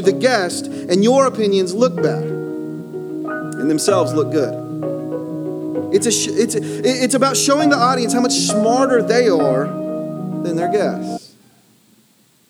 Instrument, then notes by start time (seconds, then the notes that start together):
felt piano
0.04 C#2 C#5
0.27 G#3
0.50 G#2
0.72 G#3
0.94 F3
1.16 G#3
1.37 F#3
1.58 G#3
1.78 F3
1.97 D#2 A#4
2.16 D#3
2.30 F#4
2.46 D#4
2.78 D#3
2.93 F#4
3.09 D#4
3.24 D#5 D#6
3.30 F#6
3.41 D#3
3.57 F#4
3.74 D#4
3.88 B2 D#5
4.07 D#3
4.23 F#4
4.37 D#4
4.69 D#3
4.82 F#4 C#5
4.99 D#4
5.12 B4
5.30 D#3
5.45 F#4
5.61 D#4
5.75 G#2 B4
5.92 D#3
6.06 G#4
6.22 D#4
6.52 D#3
6.67 G#4
6.83 D#4
7.14 D#3
7.29 G#4
7.46 D#4
7.59 C#2 F5
7.76 F3
7.92 G#4
8.06 C#4
8.37 F3
8.49 G#4 D#5
8.66 C#4
8.78 C#5
8.95 F3
9.11 G#4
9.26 C#4
9.39 D#2 D#5
9.57 F#3
9.71 D#4
9.87 A#3
10.17 F#3
10.32 D#4
10.48 A#3
10.61 F5
10.79 F#3
10.93 D#4
11.08 A#3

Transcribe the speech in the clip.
the guest, and your opinions look bad and themselves look good. It's, a, it's, it's about showing the audience how much smarter they are than their guests.